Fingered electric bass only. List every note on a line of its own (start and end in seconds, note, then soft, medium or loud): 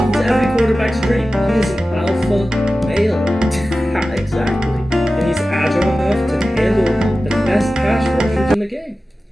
0.00 0.53 G1 loud
0.58 1.00 D2 medium
1.03 1.72 C2 medium
1.78 2.20 F2 medium
2.22 2.92 A#1 medium
2.96 3.39 F2 medium
3.41 4.11 D2 medium
4.16 4.58 G1 medium
4.61 5.31 C2 medium
5.36 5.78 G2 medium
5.80 6.50 D2 medium
6.56 6.98 A1 medium
7.01 7.70 G1 medium
7.76 8.17 D2 loud
8.20 8.48 D2 medium
8.49 8.54 D2 medium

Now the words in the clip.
He's every quarterback's dream. He is an alpha male, exactly. and he's agile enough to handle the best pass rushers in the game.